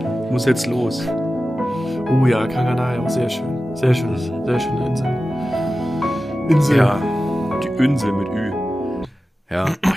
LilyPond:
<<
  \new Staff \with { instrumentName = "Upright piano" } { \time 3/4 \key e \major \tempo 4 = 120 <e' e''>4. r8 <e' e''>4 | <b' b''>4 <gis' gis''>4 <fis' fis''>4 | <e' e''>4. r4. | <gis' gis''>4 <fis' fis''>4 <e' e''>4 |
<cis'' cis'''>4 <b' b''>4 <gis' gis''>4 | <cis'' cis'''>4 <b' b''>4 <gis' gis''>4 | }
  \new Staff \with { instrumentName = "Upright piano" } { \clef bass \time 3/4 \key e \major <a, e>16 a16 <b cis'>16 e8 a16 <b cis'>16 e16 a16 e16 <b cis'>16 a16 | gis,16 e16 <b e'>16 gis8 e16 <b e'>16 gis16 e16 gis16 <b e'>16 e16 | gis,16 gis16 <b e'>16 e8 gis16 <b e'>16 e16 gis16 e16 <b e'>16 gis16 | cis,16 e16 <b e'>16 gis,8 e16 <b e'>16 gis,16 e16 gis,16 <b e'>16 e16 |
cis,16 gis,16 <b e'>16 e8 gis,16 <b e'>16 e16 gis,16 e16 <b e'>16 gis,16 | b,,16 fis16 <b e'>16 fis,8 fis16 <b e'>16 fis,16 fis16 fis,16 <b e'>16 fis16 | }
>>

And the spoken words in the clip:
Ich muss jetzt los. Oh ja, Gran Canaria auch sehr schön. Sehr schönes, sehr schöne Inseln. Insel. Ja, die Insel mit Ü. Ja,